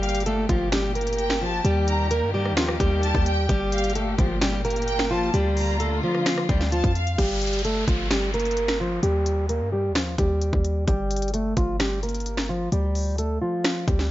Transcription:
Already playing: 808-style bass G1, string section A#2 A#3 G4, steel-string acoustic guitar G3 G4
0.03 violin section F5, closed hi-hat
0.09 closed hi-hat
0.15 closed hi-hat
0.20 closed hi-hat
0.26 steel-string acoustic guitar A3 A4, closed hi-hat
0.49 808-style bass G1, steel-string acoustic guitar F3 F4, kick, closed hi-hat
0.72 steel-string acoustic guitar G3 G4, finger snap, snare, closed hi-hat
0.95 steel-string acoustic guitar A#3 A#4, closed hi-hat
1.01 closed hi-hat
1.07 closed hi-hat
1.13 closed hi-hat
1.18 violin section G5, closed hi-hat
1.30 finger snap, snare
1.42 steel-string acoustic guitar F3 F4, violin section A5
1.65 808-style bass D#2, string section D#3 A#3, steel-string acoustic guitar G3 G4, closed hi-hat
1.88 violin section A#5, closed hi-hat
2.11 steel-string acoustic guitar A#3 A#4, closed hi-hat
2.22 808-style bass G2
2.34 steel-string acoustic guitar G3 G4
2.45 cross-stick
2.51 808-style bass D#2
2.57 steel-string acoustic guitar F3 F4, finger snap, snare, closed hi-hat
2.68 cross-stick
2.80 808-style bass D#2, steel-string acoustic guitar G3 G4, kick, closed hi-hat
3.03 violin section A5, closed hi-hat
3.15 808-style bass D#2, kick
3.26 violin section G5, closed hi-hat
3.49 808-style bass G1, string section A#2 A#3, steel-string acoustic guitar G3 G4, kick, closed hi-hat
3.72 violin section F5, closed hi-hat
3.78 closed hi-hat
3.84 closed hi-hat
3.90 closed hi-hat
3.95 steel-string acoustic guitar A3 A4, closed hi-hat
4.19 808-style bass G1, steel-string acoustic guitar F3 F4, kick, closed hi-hat
4.42 steel-string acoustic guitar G3 G4, finger snap, snare, closed hi-hat
4.65 steel-string acoustic guitar A#3 A#4, closed hi-hat
4.70 closed hi-hat
4.76 closed hi-hat
4.82 closed hi-hat
4.87 violin section G5, closed hi-hat
4.99 finger snap, snare
5.11 steel-string acoustic guitar F3 F4, violin section A5
5.34 808-style bass D2, string section D3 F4, steel-string acoustic guitar G3 G4, closed hi-hat
5.57 violin section A#5, open hi-hat
5.80 steel-string acoustic guitar A3 A4, closed hi-hat
6.03 steel-string acoustic guitar F3 F4
6.15 cross-stick
6.26 finger snap, snare, closed hi-hat
6.38 cross-stick
6.49 808-style bass D2, steel-string acoustic guitar G3 G4, kick, closed hi-hat
6.61 snare
6.72 steel-string acoustic guitar F3 F4, violin section A5, closed hi-hat
6.84 808-style bass F2, kick, closed hi-hat
6.95 violin section F5, closed hi-hat
7.07 closed hi-hat
7.18 808-style bass G1, steel-string acoustic guitar G3 G4, kick, closed hi-hat, crash, downlifter
7.42 closed hi-hat
7.47 closed hi-hat
7.53 closed hi-hat
7.59 closed hi-hat
7.65 steel-string acoustic guitar A3 A4, closed hi-hat
7.88 808-style bass G1, steel-string acoustic guitar F3 F4, kick, closed hi-hat
8.11 steel-string acoustic guitar G3 G4, finger snap, snare, closed hi-hat
8.34 steel-string acoustic guitar A#3 A#4, closed hi-hat
8.40 closed hi-hat
8.45 closed hi-hat
8.51 closed hi-hat
8.57 closed hi-hat
8.68 finger snap, snare
8.80 steel-string acoustic guitar F3 F4
9.03 808-style bass D#2, steel-string acoustic guitar G3 G4, closed hi-hat
9.26 closed hi-hat
9.49 steel-string acoustic guitar A#3 A#4, closed hi-hat
9.61 808-style bass G2
9.72 steel-string acoustic guitar G3 G4
9.90 808-style bass D#2
9.95 steel-string acoustic guitar F3 F4, finger snap, snare, closed hi-hat
10.18 808-style bass D#2, steel-string acoustic guitar G3 G4, kick, closed hi-hat
10.42 closed hi-hat
10.53 808-style bass D#2, kick
10.65 closed hi-hat
10.87 808-style bass G1, steel-string acoustic guitar G3 G4, kick, closed hi-hat
11.11 closed hi-hat
11.16 closed hi-hat
11.22 closed hi-hat
11.28 closed hi-hat
11.34 steel-string acoustic guitar A3 A4, closed hi-hat
11.57 808-style bass G1, steel-string acoustic guitar F3 F4, kick, closed hi-hat
11.80 steel-string acoustic guitar G3 G4, finger snap, snare, closed hi-hat
12.03 steel-string acoustic guitar A#3 A#4, closed hi-hat
12.09 closed hi-hat
12.15 closed hi-hat
12.20 closed hi-hat
12.26 closed hi-hat
12.37 finger snap, snare
12.49 steel-string acoustic guitar F3 F4
12.72 808-style bass D2, steel-string acoustic guitar G3 G4, closed hi-hat
12.95 open hi-hat
13.18 steel-string acoustic guitar A3 A4, closed hi-hat
13.42 steel-string acoustic guitar F3 F4
13.64 finger snap, snare, closed hi-hat
13.88 808-style bass D2, steel-string acoustic guitar G3 G4, kick, closed hi-hat
13.99 snare

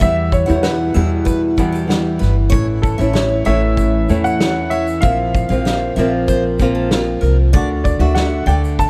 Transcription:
0.00 upright bass E2, nylon-string guitar E3 G3 B3 E4, steel-string acoustic guitar E5, upright piano E5, kick, shaker
0.32 upright piano C#5, kick, shaker
0.46 nylon-string guitar E2 B2 E3 G3 B3 E4, upright bass E2, steel-string acoustic guitar F#5, shaker
0.56 upright piano C#5
0.63 upright piano B4, steel-string acoustic guitar F#5, snare, shaker
0.94 nylon-string guitar E2 B2 E3 G3 B3 E4, upright bass E2, steel-string acoustic guitar E5, shaker
1.25 steel-string acoustic guitar B4, kick, shaker
1.58 nylon-string guitar E2 B2 E3 G3 B3 E4, kick, shaker
1.72 steel-string acoustic guitar G4, shaker
1.87 nylon-string guitar E3 G3 B3 E4, snare, shaker
2.19 upright bass G1, steel-string acoustic guitar B4, snare, shaker
2.50 upright bass A1, nylon-string guitar E3 A3 C#4, steel-string acoustic guitar C#5, kick, shaker
2.54 nylon-string guitar E4
2.82 upright piano A4, kick, shaker
2.98 upright bass A1, nylon-string guitar A2 E3 A3 C#4 E4, steel-string acoustic guitar E5, shaker
3.13 upright piano C#5, steel-string acoustic guitar E5, snare, shaker
3.45 upright bass A1, nylon-string guitar A2 E3 A3 C#4 E4, steel-string acoustic guitar C#5, upright piano E5, shaker
3.77 kick, shaker
4.09 upright bass E2, nylon-string guitar A2 E3 A3 C#4 E4, shaker
4.24 upright piano F#5, shaker
4.40 nylon-string guitar E3 A3 C#4 E4, snare, shaker
4.70 steel-string acoustic guitar C#5, upright piano E5, shaker
4.87 shaker
5.01 upright bass A#1, nylon-string guitar F3 A#3 C4, steel-string acoustic guitar E5, upright piano F5, kick, shaker
5.05 nylon-string guitar F4
5.35 kick, shaker
5.49 upright bass A#1, nylon-string guitar F3 A#3 C4 F4, steel-string acoustic guitar F5, shaker
5.53 nylon-string guitar A#2
5.65 steel-string acoustic guitar F5, snare, shaker
5.96 upright bass A#1, nylon-string guitar A#2 F3 A#3 C4 F4, steel-string acoustic guitar E5, shaker
6.28 steel-string acoustic guitar C5, kick, shaker
6.59 nylon-string guitar A#2 F3 A#3 C4 F4, kick, shaker
6.75 steel-string acoustic guitar A4
6.91 nylon-string guitar F3 A#3 C4 F4, snare, shaker
7.21 upright bass C2, steel-string acoustic guitar A#4, shaker
7.53 upright bass D2, nylon-string guitar D3 A3 D4 F#4, steel-string acoustic guitar D5, kick, shaker
7.84 upright piano D5, kick, shaker
7.99 upright bass D2, nylon-string guitar D3 A3 D4 F#4, steel-string acoustic guitar E5
8.15 steel-string acoustic guitar E5, upright piano F#5, snare, shaker
8.46 upright bass D2, nylon-string guitar D3 A3 D4, steel-string acoustic guitar D5, upright piano G5, shaker
8.64 shaker
8.79 upright piano A5, kick, shaker

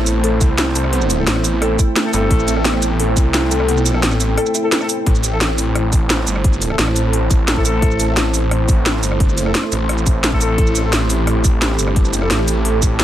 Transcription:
Already playing: detuned saw bass A1, analog synth pad A3 C4 E4 C5, ambient pad E4 A4 C5 G5
0.07 closed hi-hat, shaker
0.24 synth pluck A4, closed hi-hat
0.41 detuned saw bass C2, synth pluck E4, kick, closed hi-hat, shaker
0.58 synth pluck E4, snare, closed hi-hat
0.75 synth pluck A4, closed hi-hat, shaker
0.84 cross-stick
0.93 synth pluck B3, closed hi-hat
1.01 shaker
1.10 closed hi-hat, shaker
1.19 brass ensemble A3 E4 A4
1.27 detuned saw bass A1, synth pluck B3, snare, closed hi-hat
1.36 cross-stick
1.44 closed hi-hat, shaker
1.62 synth pluck A4, cross-stick, closed hi-hat
1.79 synth pluck E4, kick, closed hi-hat, shaker
1.96 synth pluck A3, snare, closed hi-hat
2.05 brass ensemble A3 E4 A4
2.13 detuned saw bass G1, synth pluck A3, brass ensemble A3 E4 A4, closed hi-hat, shaker
2.31 detuned saw bass A1, synth pluck A3, analog synth pad A4, kick, closed hi-hat
2.39 shaker
2.48 synth pluck C4, closed hi-hat, shaker
2.56 brass ensemble A3 E4 A4, cross-stick
2.65 synth pluck B3, snare, closed hi-hat
2.74 cross-stick
2.82 closed hi-hat, shaker
3.00 synth pluck A4, closed hi-hat
3.17 detuned saw bass C2, synth pluck E4, kick, closed hi-hat, shaker
3.34 synth pluck E4, snare, closed hi-hat
3.51 synth pluck A4, closed hi-hat, shaker
3.60 cross-stick
3.69 synth pluck B3, closed hi-hat
3.77 detuned saw bass B1, shaker
3.86 closed hi-hat, shaker
3.94 brass ensemble A3 E4 A4, cross-stick
4.03 detuned saw bass A1, synth pluck B3, snare, closed hi-hat
4.12 cross-stick, shaker
4.20 closed hi-hat, shaker
4.38 synth pluck A4, cross-stick, closed hi-hat
4.46 shaker
4.55 synth pluck E4, closed hi-hat, shaker
4.63 brass ensemble A3 E4 A4
4.72 synth pluck B3, snare, closed hi-hat
4.81 brass ensemble A3 E4 A4, cross-stick, shaker
4.89 closed hi-hat, shaker
5.06 detuned saw bass A1, analog synth pad A3 C4 E4 C5, ambient pad E4, kick, closed hi-hat
5.13 ambient pad A4, shaker
5.24 closed hi-hat, shaker
5.32 brass ensemble A3 E4 A4
5.37 ambient pad C5 A5
5.41 detuned saw bass A1, snare, closed hi-hat
5.58 closed hi-hat, shaker
5.75 cross-stick, closed hi-hat
5.93 detuned saw bass A1, kick, closed hi-hat, shaker
6.10 snare, closed hi-hat
6.27 detuned saw bass G1, closed hi-hat, shaker
6.36 cross-stick
6.44 kick, closed hi-hat
6.53 shaker
6.62 closed hi-hat, shaker
6.70 brass ensemble A3 E4 A4, cross-stick
6.79 detuned saw bass A1, snare, closed hi-hat
6.87 cross-stick
6.96 closed hi-hat, shaker
7.13 closed hi-hat
7.31 detuned saw bass A1, kick, closed hi-hat, shaker
7.48 snare, closed hi-hat
7.56 brass ensemble A3 E4 A4, kick
7.65 brass ensemble A3 E4 A4, closed hi-hat, shaker
7.82 detuned saw bass A1, kick, closed hi-hat
7.91 shaker
8.00 closed hi-hat, shaker
8.08 brass ensemble A3 E4 A4
8.14 detuned saw bass A1, ambient pad C6, snare, closed hi-hat
8.34 closed hi-hat, shaker
8.51 cross-stick, closed hi-hat
8.69 detuned saw bass A1, kick, closed hi-hat, shaker
8.86 snare, closed hi-hat
9.03 detuned saw bass G1, closed hi-hat, shaker
9.12 cross-stick
9.20 kick, closed hi-hat
9.29 shaker
9.38 closed hi-hat, shaker
9.46 brass ensemble A3 E4 A4, cross-stick
9.55 snare, closed hi-hat
9.63 cross-stick
9.72 detuned saw bass A1, closed hi-hat, shaker
9.89 cross-stick, closed hi-hat
9.98 shaker
10.06 kick, closed hi-hat, shaker
10.24 snare, closed hi-hat
10.32 brass ensemble A3 E4 A4, kick
10.41 brass ensemble A3 E4 A4, closed hi-hat, shaker
10.58 detuned saw bass A1, analog synth pad G4, kick, closed hi-hat
10.67 shaker
10.75 closed hi-hat, shaker
10.84 brass ensemble A3 E4 A4
10.90 detuned saw bass A1, ambient pad A5, snare, closed hi-hat
11.10 closed hi-hat, shaker
11.27 cross-stick, closed hi-hat
11.44 detuned saw bass A1, kick, closed hi-hat, shaker
11.62 snare, closed hi-hat
11.79 detuned saw bass G1, closed hi-hat, shaker
11.88 cross-stick
11.96 kick, closed hi-hat
12.05 shaker
12.13 closed hi-hat, shaker
12.22 brass ensemble A3 E4 A4, cross-stick
12.31 detuned saw bass A1, snare, closed hi-hat
12.39 cross-stick
12.48 closed hi-hat, shaker
12.65 closed hi-hat
12.82 detuned saw bass A1, kick, closed hi-hat, shaker
13.00 snare, closed hi-hat

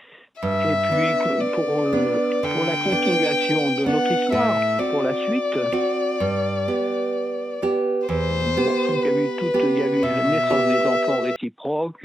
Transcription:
0.41 nylon-string guitar G2, violin E5
0.92 nylon-string guitar B3 D4
1.41 violin D5
1.93 nylon-string guitar B3 D4
2.43 nylon-string guitar D3, violin G5
2.92 nylon-string guitar B3 D4
3.86 nylon-string guitar B3 D4, violin F#5
4.32 nylon-string guitar A2, violin E5
4.79 nylon-string guitar C4 F#4, violin D5
5.72 nylon-string guitar C4 F#4
6.20 nylon-string guitar G2
6.68 nylon-string guitar B3 G4
7.62 nylon-string guitar B3 G4
8.07 nylon-string guitar E2, violin C5
8.57 nylon-string guitar B3 G4
9.02 violin B4
9.54 nylon-string guitar B3 G4
10.03 nylon-string guitar B2, violin E5
10.50 nylon-string guitar B3 G4

